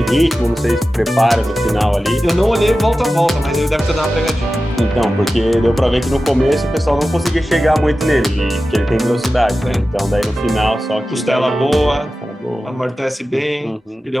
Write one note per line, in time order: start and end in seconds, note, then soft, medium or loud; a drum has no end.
0.07 0.27 B1 loud
0.07 0.16 B4 medium
0.07 open hi-hat medium
0.07 shaker medium
0.20 shaker medium
0.32 0.52 B1 loud
0.32 0.80 A3 medium
0.32 0.80 D4 medium
0.32 0.80 F#4 medium
0.32 0.80 A4 medium
0.32 0.41 D5 medium
0.32 kick loud
0.32 clap loud
0.32 closed hi-hat medium
0.32 shaker medium
0.44 shaker medium
0.57 0.76 D2 medium
0.57 open hi-hat medium
0.57 shaker medium
0.69 0.78 B4 medium
0.69 shaker medium
0.82 kick loud
0.82 closed hi-hat medium
0.82 shaker medium
0.94 1.04 B1 loud
0.94 shaker medium
1.06 1.26 B2 loud
1.06 1.25 D5 medium
1.06 open hi-hat medium
1.06 shaker medium
1.19 shaker medium
1.31 1.41 B2 loud
1.31 1.37 F#4 medium
1.31 1.40 B4 medium
1.31 1.37 B4 medium
1.31 kick loud
1.31 clap loud
1.31 closed hi-hat medium
1.31 shaker medium
1.43 1.81 A3 medium
1.43 1.81 D4 medium
1.43 1.81 F#4 medium
1.43 1.81 B4 medium
1.43 shaker medium
1.56 1.66 B1 medium
1.56 1.65 B4 medium
1.56 open hi-hat medium
1.56 shaker medium
1.68 1.78 A#1 medium
1.68 shaker medium
1.81 2.00 A1 loud
1.81 kick loud
1.81 closed hi-hat medium
1.81 shaker medium
1.93 shaker medium
2.06 2.25 A1 loud
2.06 2.15 C5 medium
2.06 open hi-hat medium
2.06 shaker medium
2.18 shaker medium
2.30 2.50 B1 loud
2.30 2.40 B4 medium
2.30 kick loud
2.30 clap loud
2.30 closed hi-hat medium
2.30 shaker medium
2.43 shaker medium
2.55 2.75 A1 medium
2.55 2.80 G3 medium
2.55 2.80 C4 medium
2.55 2.80 E4 medium
2.55 2.80 A4 medium
2.55 open hi-hat medium
2.55 shaker medium
2.68 2.77 A4 medium
2.68 shaker medium
2.80 2.90 D2 loud
2.80 2.98 A4 medium
2.80 kick loud
2.80 closed hi-hat medium
2.80 shaker medium
2.92 3.02 D2 loud
2.92 shaker medium
3.04 3.24 D3 medium
3.04 3.14 B4 medium
3.04 open hi-hat medium
3.04 shaker medium
3.17 shaker medium
3.29 3.49 D2 loud
3.29 3.53 F#3 medium
3.29 3.53 D4 medium
3.29 3.54 E4 medium
3.29 3.65 A4 medium
3.29 3.54 A4 medium
3.29 kick loud
3.29 clap loud
3.29 closed hi-hat medium
3.29 shaker medium
3.42 shaker medium
3.54 3.74 G#1 medium
3.54 open hi-hat medium
3.54 shaker medium
3.67 shaker medium
3.79 3.99 G1 loud
3.79 3.91 G3 medium
3.79 7.72 B3 medium
3.79 9.70 D4 medium
3.79 3.91 D4 medium
3.79 5.76 G4 medium
3.79 3.91 B4 loud
3.79 kick loud
3.79 closed hi-hat medium
3.79 downlifter medium
4.04 4.23 G1 loud
4.04 4.22 G3 medium
4.04 4.22 D4 medium
4.04 4.22 B4 loud
4.04 closed hi-hat medium
4.29 4.48 G1 medium
4.29 kick loud
4.29 clap loud
4.29 closed hi-hat medium
4.41 4.59 G3 medium
4.41 4.59 D4 medium
4.41 4.59 G4 loud
4.54 4.73 A1 loud
4.54 closed hi-hat medium
4.78 5.26 G3 medium
4.78 5.26 D4 medium
4.78 5.26 B4 loud
4.78 kick loud
4.78 closed hi-hat medium
4.91 5.00 G1 loud
5.03 5.22 G2 loud
5.03 closed hi-hat medium
5.28 5.38 G2 loud
5.28 kick loud
5.28 clap loud
5.28 closed hi-hat medium
5.53 5.62 G1 medium
5.53 closed hi-hat medium
5.65 5.75 F1 medium
5.77 5.97 E1 loud
5.77 7.74 E3 medium
5.77 7.74 G4 medium
5.77 kick loud
5.77 closed hi-hat medium
6.02 6.22 E1 medium
6.02 open hi-hat medium
6.27 6.47 A1 loud
6.27 kick loud
6.27 clap loud
6.27 closed hi-hat medium
6.39 6.87 G3 loud
6.39 6.87 E4 medium
6.39 6.88 D5 loud
6.52 6.71 G1 medium
6.52 open hi-hat medium
6.77 kick loud
6.77 closed hi-hat medium
6.89 6.99 E1 loud
7.01 7.21 E2 loud
7.01 open hi-hat medium
7.26 7.46 G1 medium
7.26 kick loud
7.26 clap loud
7.26 closed hi-hat medium
7.51 7.70 C2 medium
7.51 7.63 G3 medium
7.51 7.63 E4 medium
7.51 7.63 E5 loud
7.51 open hi-hat medium
7.76 7.95 B1 loud
7.76 7.88 A3 medium
7.76 9.72 A3 medium
7.76 9.72 B3 medium
7.76 7.88 D4 medium
7.76 7.88 B4 loud
7.76 kick loud
7.76 closed hi-hat medium
8.00 8.20 B1 loud
8.00 8.19 A3 loud
8.00 8.19 D4 medium
8.00 8.19 B4 loud
8.00 open hi-hat medium
8.25 8.52 B1 medium
8.25 kick loud
8.25 clap loud
8.25 closed hi-hat medium
8.38 8.56 A3 medium
8.38 8.56 D4 medium
8.38 8.56 B4 loud
8.50 8.70 D2 loud
8.50 open hi-hat medium
8.75 9.23 A3 medium
8.75 9.23 D4 medium
8.75 9.23 B4 loud
8.75 kick loud
8.75 closed hi-hat medium
8.87 8.97 B1 loud
9.00 9.19 B2 loud
9.00 open hi-hat medium
9.25 9.34 B2 loud
9.25 kick loud
9.25 clap loud
9.25 closed hi-hat medium
9.49 9.59 B1 medium
9.49 open hi-hat medium
9.62 9.71 A#1 medium
9.74 9.94 A1 loud
9.74 11.71 G3 medium
9.74 11.71 A3 medium
9.74 11.71 C4 medium
9.74 kick loud
9.74 closed hi-hat medium
9.99 10.18 A1 loud
9.99 open hi-hat medium
10.24 10.43 C2 loud
10.24 kick loud
10.24 clap loud
10.24 closed hi-hat medium
10.36 10.84 A3 medium
10.36 10.84 G4 medium
10.36 10.84 C5 loud
10.49 10.68 B1 medium
10.49 open hi-hat medium
11.48 11.60 A3 medium
11.48 11.60 G4 medium
11.48 11.60 A4 loud
11.73 11.96 G1 loud
11.73 11.96 B3 medium
11.73 11.96 G4 medium
11.73 11.96 D5 loud
11.73 kick loud
11.73 snare loud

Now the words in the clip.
ritmo, não sei se prepara no final ali. Eu não olhei o volta a volta, mas ele deve ter dado uma pregadinha. Então, porque deu para ver que no começo o pessoal não conseguia chegar muito nele, ele, porque ele tem velocidade, né? Então, daí no final só que. Costela daí- boa, Costela boa. Amortece bem, Uhum. ele é